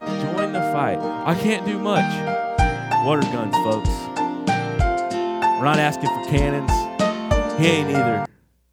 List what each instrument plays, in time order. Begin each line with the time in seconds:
Already playing: harmonium D#3 G3 A#3 G4 A#4, upright piano D#5
0.06 steel-string acoustic guitar D#3 G3 A#3 D#4 A#4
0.38 upright piano D#5
0.55 upright piano F5
1.00 steel-string acoustic guitar A#3 D#4 A#4
1.32 steel-string acoustic guitar G3 A#3 D#4 A#4
1.64 steel-string acoustic guitar A#3 D#4 A#4
1.95 steel-string acoustic guitar D#3 G3 A#3 D#4 A#4, upright piano G5
2.26 steel-string acoustic guitar A#3 D#4 A#4, upright piano F5
2.58 steel-string acoustic guitar A#2 D3 F3 C4 D4 A#4, harmonium C3 F3 D4, upright piano G5, kick, shaker
2.91 upright piano A5, shaker
3.21 snare, shaker
3.53 steel-string acoustic guitar F3 C4 D4 A#4, upright piano A#5, shaker
3.71 shaker
3.84 steel-string acoustic guitar F3 C4 D4 A#4, kick, shaker
4.16 steel-string acoustic guitar F3 C4 D4 A#4, upright piano A5, shaker
4.47 steel-string acoustic guitar A#2 D3 F3 C4 D4 A#4, upright piano G5, snare, shaker
4.79 harmonium A3 F4 C5, steel-string acoustic guitar C4 F4 A4, upright piano F5, kick, shaker
4.98 shaker
5.10 steel-string acoustic guitar A3 C4 F4 A4, shaker
5.42 upright piano A5, shaker
5.73 snare, shaker
6.05 steel-string acoustic guitar C4 F4, upright piano A#5, shaker
6.23 shaker
6.36 steel-string acoustic guitar A3 C4 F4, kick, shaker
6.68 steel-string acoustic guitar C4 F4 A4, upright piano A5, kick, shaker
6.99 steel-string acoustic guitar A3 C4 F4 A4, upright piano D#5, snare, shaker
7.31 harmonium D3 G3 A#3 G4 A#4, steel-string acoustic guitar G3 A#3 D4 A#4, upright piano D5, kick, shaker
7.49 shaker
7.63 steel-string acoustic guitar G2 D3 G3 A#3 D4 A#4, shaker
7.94 upright piano F5, shaker